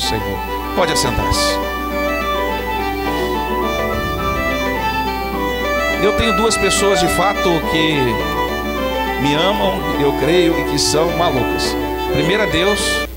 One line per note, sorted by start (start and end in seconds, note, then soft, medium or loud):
0.00 0.17 E3 medium
0.00 0.18 G3 medium
0.00 0.19 C4 medium
0.00 0.19 G4 medium
0.05 0.21 A4 medium
0.05 0.18 A5 medium
0.17 0.47 G3 medium
0.17 0.48 B3 medium
0.17 0.49 D4 medium
0.17 0.49 G4 medium
0.17 0.30 B4 medium
0.17 0.33 B5 medium
0.30 0.37 B4 soft
0.30 0.46 A5 medium
0.35 0.47 A4 medium
0.47 0.62 G3 soft
0.47 0.63 B3 soft
0.47 0.63 D4 soft
0.47 0.61 G4 medium
0.47 0.58 B4 medium
0.47 0.63 B5 medium
0.59 0.75 G4 soft
0.59 0.65 A4 soft
0.59 0.75 D6 medium
0.64 0.74 B3 soft
0.64 0.75 D4 soft
0.64 0.81 G4 medium
0.75 0.90 G3 medium
0.75 0.91 B3 medium
0.75 0.91 D4 medium
0.75 0.90 G4 medium
0.75 0.84 B5 medium
0.79 1.08 B4 medium
0.84 0.93 B5 medium
0.92 1.04 B3 soft
0.92 1.05 D4 soft
0.92 1.04 G4 medium
0.92 1.03 B5 medium
1.03 1.19 G3 medium
1.03 1.20 B3 medium
1.03 1.19 D4 medium
1.03 1.24 A4 medium
1.03 1.18 A5 medium
1.07 1.17 G4 medium
1.19 1.31 B3 soft
1.19 1.32 D4 soft
1.19 1.32 G4 medium
1.19 1.34 B4 medium
1.19 1.35 B5 medium
1.32 1.60 G3 medium
1.32 1.61 B3 medium
1.32 1.62 D4 medium
1.32 1.62 G4 medium
1.32 1.51 D5 loud
1.32 1.48 D6 medium
1.50 1.64 B4 medium
1.50 1.65 B5 medium
1.61 1.76 G3 soft
1.61 1.77 B3 medium
1.61 1.77 D4 medium
1.61 1.75 G4 medium
1.61 1.90 D5 medium
1.61 1.90 D6 medium
1.76 1.90 B3 soft
1.76 1.90 D4 soft
1.76 1.90 G4 soft
1.90 2.05 G3 medium
1.90 2.06 B3 medium
1.90 2.06 D4 medium
1.90 2.05 G4 medium
1.90 2.10 D5 medium
1.90 2.04 D6 medium
2.06 2.19 B3 soft
2.06 2.20 D4 soft
2.06 2.19 G4 soft
2.06 2.23 E5 medium
2.06 2.21 E6 medium
2.19 2.34 G3 medium
2.19 2.35 B3 medium
2.19 2.35 D4 medium
2.19 2.33 G4 medium
2.19 2.40 D5 medium
2.19 2.37 D6 medium
2.34 2.47 B3 soft
2.34 2.48 D4 soft
2.34 2.47 G4 medium
2.34 2.46 B5 medium
2.39 2.53 B4 loud
2.47 2.75 G3 medium
2.47 2.75 B3 medium
2.47 2.76 D4 medium
2.47 2.77 G4 medium
2.47 2.56 A5 medium
2.51 2.60 A4 medium
2.58 2.73 B4 medium
2.67 2.78 A5 medium
2.71 2.78 A4 medium
2.76 3.04 G3 soft
2.76 3.04 B3 medium
2.76 3.04 D4 medium
2.76 3.05 G4 medium
2.76 3.04 G5 medium
2.81 2.92 G4 medium
2.94 3.09 G4 medium
3.04 3.19 D2 medium
3.04 3.19 A2 medium
3.04 3.19 E3 medium
3.04 3.19 A3 medium
3.04 3.19 D4 medium
3.04 3.17 F#4 medium
3.04 3.36 B4 loud
3.04 3.19 B5 medium
3.19 3.30 E3 soft
3.19 3.32 A3 soft
3.19 3.33 D4 medium
3.19 3.32 F#4 medium
3.19 3.32 B5 medium
3.32 3.47 E3 medium
3.32 3.47 A3 medium
3.32 3.46 D4 medium
3.32 3.45 F#4 medium
3.32 3.52 A4 medium
3.32 3.50 A5 medium
3.46 3.61 E3 soft
3.46 3.61 A3 soft
3.46 3.61 D4 soft
3.46 3.60 F#4 medium
3.46 3.63 B5 medium
3.51 3.62 B4 medium
3.61 3.90 D2 medium
3.61 3.89 A2 medium
3.61 3.87 E3 medium
3.61 3.89 A3 medium
3.61 3.89 D4 medium
3.61 3.90 F#4 medium
3.61 3.81 D5 loud
3.61 3.89 D6 loud
3.79 3.94 B4 medium
3.89 4.17 E3 medium
3.89 4.17 A3 soft
3.89 4.18 D4 medium
3.89 4.19 F#4 medium
3.89 4.19 D5 medium
3.89 3.95 E6 medium
3.94 4.16 D6 medium
4.17 4.33 C3 medium
4.17 4.33 E3 medium
4.17 4.33 G3 medium
4.17 4.33 C4 medium
4.17 4.32 G4 medium
4.17 4.37 D5 medium
4.17 4.23 E6 medium
4.22 4.44 D6 medium
4.33 4.45 G3 soft
4.33 4.47 C4 soft
4.33 4.46 G4 soft
4.33 4.52 E5 medium
4.45 4.61 E3 medium
4.45 4.62 G3 medium
4.45 4.63 C4 medium
4.45 4.61 G4 medium
4.45 4.62 D6 medium
4.50 4.67 D5 loud
4.61 4.75 C4 soft
4.61 4.75 G4 soft
4.61 4.76 B5 medium
4.65 4.74 G3 soft
4.65 4.77 B4 loud
4.74 5.03 C3 medium
4.74 5.02 E3 medium
4.74 5.03 G3 medium
4.74 5.03 C4 medium
4.74 5.05 G4 medium
4.74 5.09 A4 loud
4.74 5.03 A5 medium
5.03 5.19 E3 medium
5.03 5.19 G3 medium
5.03 5.19 C4 medium
5.03 5.17 G4 medium
5.03 5.10 A5 medium
5.07 5.34 G4 medium
5.07 5.31 G5 medium
5.18 5.30 G3 soft
5.18 5.33 C4 soft
5.18 5.32 G4 soft
5.31 5.47 G3 medium
5.31 5.47 B3 medium
5.31 5.48 D4 medium
5.31 5.46 G4 medium
5.31 5.38 C#6 medium
5.36 5.66 B4 loud
5.36 5.59 B5 medium
5.47 5.59 B3 soft
5.47 5.59 D4 soft
5.47 5.61 G4 soft
5.58 5.75 G3 medium
5.58 5.76 B3 medium
5.58 5.75 D4 medium
5.58 5.73 G4 medium
5.58 5.77 D6 medium
5.64 5.81 D5 loud
5.74 5.88 B3 soft
5.74 5.89 D4 soft
5.74 5.88 G4 soft
5.74 5.91 E6 medium
5.79 5.95 E5 loud
5.88 6.15 G3 medium
5.88 6.16 B3 medium
5.88 6.18 D4 medium
5.88 6.18 G4 medium
5.88 6.20 D6 medium
5.93 6.20 D5 loud
6.16 6.33 G3 medium
6.16 6.33 B3 medium
6.16 6.32 D4 medium
6.16 6.30 G4 medium
6.16 6.23 F#6 medium
6.21 6.46 E5 loud
6.21 6.47 E6 loud
6.32 6.46 B3 soft
6.32 6.47 D4 soft
6.32 6.46 G4 soft
6.46 6.62 G3 medium
6.46 6.63 B3 medium
6.46 6.63 D4 medium
6.46 6.61 G4 medium
6.46 6.80 E5 loud
6.46 6.79 E6 medium
6.62 6.75 B3 soft
6.62 6.76 D4 soft
6.62 6.75 G4 soft
6.75 7.03 G3 medium
6.75 7.04 B3 medium
6.75 7.04 D4 medium
6.75 7.05 G4 medium
6.75 6.95 D5 loud
6.75 6.95 D6 medium
6.94 7.09 F#5 loud
6.94 7.07 F#6 medium
7.05 7.32 G3 medium
7.05 7.33 B3 medium
7.05 7.33 D4 medium
7.05 7.34 G4 medium
7.05 7.34 E5 loud
7.05 7.20 E6 medium
7.33 7.48 G3 soft
7.33 7.49 B3 medium
7.33 7.48 D4 soft
7.33 7.47 G4 medium
7.33 7.53 D5 loud
7.33 7.51 D6 medium
7.48 7.62 B3 soft
7.48 7.62 D4 soft
7.48 7.61 G4 soft
7.48 7.63 G4 medium
7.48 7.64 G5 medium
7.61 7.77 D2 medium
7.61 7.77 A2 medium
7.61 7.77 E3 medium
7.61 7.77 A3 medium
7.61 7.77 D4 medium
7.61 7.75 F#4 medium
7.61 7.89 B4 loud
7.61 7.90 B5 medium
7.76 7.88 E3 soft
7.76 7.90 A3 soft
7.76 7.90 D4 soft
7.76 7.90 F#4 soft
7.90 8.05 E3 medium
7.90 8.06 A3 medium
7.90 8.05 D4 medium
7.90 8.04 F#4 medium
7.90 8.05 A5 medium
7.94 8.07 A4 loud
8.05 8.18 E3 soft
8.05 8.18 A3 soft
8.05 8.19 D4 soft
8.05 8.19 F#4 soft
8.05 8.22 B4 loud
8.05 8.22 B5 medium
8.18 8.47 D2 medium
8.18 8.47 A2 medium
8.18 8.46 E3 medium
8.18 8.47 A3 medium
8.18 8.48 D4 medium
8.18 8.48 F#4 medium
8.18 8.35 D5 loud
8.18 8.37 D6 medium
8.35 8.50 B4 medium
8.35 8.47 B5 medium
8.47 8.63 E3 medium
8.47 8.63 A3 medium
8.47 8.62 D4 medium
8.47 8.61 F#4 medium
8.47 8.63 D5 loud
8.47 8.62 D6 medium
8.62 8.75 E3 soft
8.62 8.77 A3 soft
8.62 8.76 D4 soft
8.62 8.76 F#4 soft
8.62 8.79 D5 medium
8.62 8.78 D6 medium
8.76 8.91 C3 medium
8.76 8.92 E3 medium
8.76 8.92 G3 medium
8.76 8.91 C4 medium
8.76 8.90 G4 medium
8.76 8.96 C5 loud
8.76 8.89 C6 medium
8.90 9.04 G3 soft
8.90 9.04 C4 soft
8.90 9.04 G4 medium
8.90 9.06 A5 medium
8.95 9.08 A4 medium
9.03 9.19 E3 medium
9.03 9.20 G3 medium
9.03 9.19 C4 medium
9.03 9.18 G4 medium
9.03 9.23 G4 loud
9.03 9.20 G5 medium
9.19 9.32 G3 soft
9.19 9.34 C4 soft
9.19 9.33 G4 soft
9.19 9.34 A4 loud
9.19 9.35 A5 medium
9.33 9.61 G3 medium
9.33 9.62 B3 medium
9.33 9.64 D4 medium
9.33 9.63 G4 medium
9.33 9.49 B4 loud
9.33 9.51 B5 medium
9.49 9.64 A4 medium
9.49 9.63 A5 medium
9.62 9.78 G3 soft
9.62 9.78 B3 medium
9.62 9.78 D4 medium
9.62 9.75 G4 medium
9.62 9.78 B4 medium
9.62 9.81 B5 medium
9.77 9.92 B3 soft
9.77 9.91 D4 soft
9.77 9.90 G4 soft
9.77 9.92 D6 medium
9.82 9.96 B4 medium
9.91 10.20 D2 medium
9.91 10.20 A2 medium
9.91 10.19 D3 medium
9.91 10.20 D4 medium
9.91 10.20 E4 medium
9.91 10.20 F#4 medium
9.91 10.25 A4 medium
10.19 10.35 D3 medium
10.19 10.35 D4 medium
10.19 10.35 E4 medium
10.19 10.34 F#4 medium
10.23 10.50 C5 loud
10.35 10.48 D3 soft
10.35 10.48 D4 soft
10.35 10.48 E4 soft
10.35 10.48 F#4 medium
10.48 10.64 D2 medium
10.48 10.64 A2 medium
10.48 10.64 D3 medium
10.48 10.63 D4 medium
10.48 10.62 E4 medium
10.48 10.62 F#4 medium
10.52 10.65 B4 medium
10.63 10.96 D3 soft
10.63 10.94 D4 soft
10.63 10.92 E4 soft
10.63 10.91 F#4 soft
10.63 10.78 A4 medium
10.81 10.96 A4 medium
10.93 11.05 D3 soft
10.93 11.06 D4 soft
10.93 11.06 E4 medium
10.93 11.06 F#4 soft
10.93 11.10 C5 medium
11.06 11.35 D2 medium
11.06 11.35 A2 medium
11.06 11.33 D3 medium
11.06 11.34 D4 medium
11.06 11.35 E4 medium
11.06 11.36 F#4 medium
11.06 11.38 D5 loud
11.33 11.49 D3 medium
11.33 11.50 D4 medium
11.33 11.50 E4 medium
11.33 11.49 F#4 medium
11.33 11.67 A4 medium
11.50 11.63 D3 soft
11.50 11.63 D4 soft
11.50 11.64 E4 soft
11.50 11.63 F#4 medium
11.63 11.79 D2 medium
11.63 11.79 A2 medium
11.63 11.79 D3 medium
11.63 11.79 D4 medium
11.63 11.78 E4 medium
11.63 11.77 F#4 medium
11.63 11.83 B4 medium
11.78 12.09 D3 soft
11.78 12.08 D4 medium
11.78 12.06 E4 soft
11.78 12.05 F#4 medium
11.78 11.93 A4 medium
11.96 12.09 A4 medium
12.06 12.20 D3 soft
12.06 12.21 D4 soft
12.06 12.21 E4 medium
12.06 12.20 F#4 medium
12.06 12.25 C5 loud
12.20 12.48 G3 medium
12.20 12.49 B3 medium
12.20 12.51 D4 medium
12.20 12.52 A4 medium
12.20 12.52 B4 loud
12.49 12.77 G3 medium
12.49 12.78 B3 medium
12.49 12.79 D4 medium
12.49 12.79 A4 medium
12.49 12.65 D5 loud
12.65 12.78 D5 loud
12.78 12.94 G3 medium
12.78 12.94 B3 medium
12.78 12.95 D4 medium
12.78 12.93 A4 medium
12.78 13.05 D5 loud
12.95 13.05 B3 soft
12.95 13.05 D4 soft
12.95 13.05 A4 soft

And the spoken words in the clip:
Senhor. Pode assentar-se. Eu tenho duas pessoas de fato que me amam, eu creio, e que são malucas. Primeira, Deus